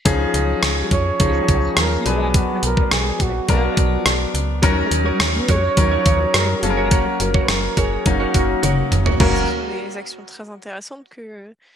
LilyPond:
<<
  \new Staff \with { instrumentName = "Clean electric guitar" } { \time 4/4 \key fis \major \tempo 4 = 105 r1 | r1 | <fis' ais' cis''>16 r8 <fis' ais' cis''>16 r8 <fis' ais' cis''>16 <fis' ais' cis''>16 r16 <fis' ais' cis''>16 <fis' ais' cis''>16 r16 <fis' ais' cis''>16 r8 <fis' ais' cis''>16 | <fis' ais' cis''>16 r8 <fis' ais' cis''>16 r8 <fis' ais' cis''>16 <fis' ais' cis''>16 r16 <fis' ais' cis''>16 <fis' ais' cis''>16 r16 <fis' ais' cis''>16 r8 <fis' ais' cis''>16 |
<fis' ais' cis''>16 r2. r8. | }
  \new Staff \with { instrumentName = "Flugelhorn" } { \time 4/4 \key fis \major r4. cis''4. ais'8 gis'8 | fis'8 ais'8 gis'8 fis'8 fis'4. r8 | r4. cis''4. ais'8 gis'8 | fis'8 ais'16. b'32 ais'8 gis'8 fis'4. r8 |
fis'8 r2. r8 | }
  \new Staff \with { instrumentName = "Grand piano" } { \time 4/4 \key fis \major <eis cis' dis' gis'>4. r8 <eis cis' dis' gis'>4. <fis b d' b'>8~ | <fis b d' b'>4 r4 <fis b d' ais'>4. r8 | <fis cis' dis' ais'>4. r8 <fis cis' dis' ais'>4. <fis ais cis' a' ais'>8~ | <fis ais cis' a' ais'>4 r4 <fis ais cis' dis'>4. r8 |
<fis ais cis' ais'>8 r2. r8 | }
  \new Staff \with { instrumentName = "FM bass" } { \clef bass \time 4/4 \key fis \major cis,8 cis,8 cis,8 eis,8 cis,8 cis,8 dis,8 b,,8~ | b,,8 b,,8 b,,8 ais,,8 b,,8 b,,8 b,,8 cis,8 | dis,8 dis,8 dis,8 eis,8 dis,8 dis,8 fis,8 fis,,8~ | fis,,8 fis,,8 fis,,8 fis,,8 fis,,8 fis,,8 fis,,8 eis,,8 |
fis,,8 r2. r8 | }
  \new DrumStaff \with { instrumentName = "Drums" } \drummode { \time 4/4 <hh bd>8 hh8 <hh ss>8 <hh bd>8 <hh bd>8 <hh bd>8 <hh ss>8 hh8 | <hh bd>8 hh16 bd16 <hh ss>8 <hh bd>8 <hh bd>8 <hh bd>8 <hh ss>8 hh8 | <hh bd>8 hh8 <hh ss>8 <hh bd>8 <hh bd>8 <hh bd>8 <hh ss>8 hh8 | <hh bd>8 hh16 bd16 <hh ss>8 <hh bd>8 <hh bd>8 <hh bd>8 <hh tommh>8 <hh toml>16 tomfh16 |
<cymc bd tomfh>4 r4 r4 r4 | }
>>